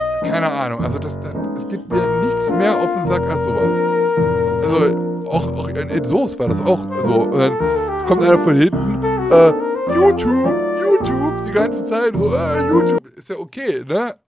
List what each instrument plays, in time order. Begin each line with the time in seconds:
Already playing: grand piano B1, flugelhorn D#5
0.22 grand piano G#3 A3 B3 C#4 D#4
0.79 grand piano F#1
1.35 grand piano G#3 A3 B3 C#4 D#4
1.91 grand piano A#1, flugelhorn A#4
2.47 grand piano A3 A#3 C4 D4, flugelhorn F4
3.04 grand piano F1, flugelhorn A#4
3.60 grand piano F3 A#3 C4 D4
4.17 grand piano F1 A2
4.75 grand piano F3 A#3 C4 D4
5.33 grand piano F1
5.90 grand piano A3 A#3 C4 D4
6.47 grand piano G2
6.90 flugelhorn C5
7.03 grand piano G3 A3 A#3 F4, flugelhorn A#4
7.18 flugelhorn D4
7.32 flugelhorn F4
7.46 flugelhorn A4
7.60 grand piano D2, flugelhorn A#4
7.75 flugelhorn A4
7.88 flugelhorn G4
8.04 flugelhorn F#4
8.17 grand piano G3 A3 A#3 F4, flugelhorn F4
8.33 flugelhorn D4
8.72 grand piano C2 C3
9.03 flugelhorn A4
9.18 flugelhorn F#4
9.30 grand piano A#3 C4 D4 D#4, flugelhorn G4
9.47 flugelhorn A4
9.60 flugelhorn A#4
9.75 flugelhorn C5
9.87 grand piano F2, flugelhorn D5
10.04 flugelhorn F4
10.17 flugelhorn A4
10.31 flugelhorn C5
10.44 grand piano F#3 A3 D#4 F4, flugelhorn D5
10.89 flugelhorn A4
11.00 grand piano A#1, flugelhorn G4
11.57 grand piano A3 A#3 C4 D4
12.14 grand piano F1
12.54 flugelhorn A4
12.70 grand piano F3 A#3 C4 D4, flugelhorn A#4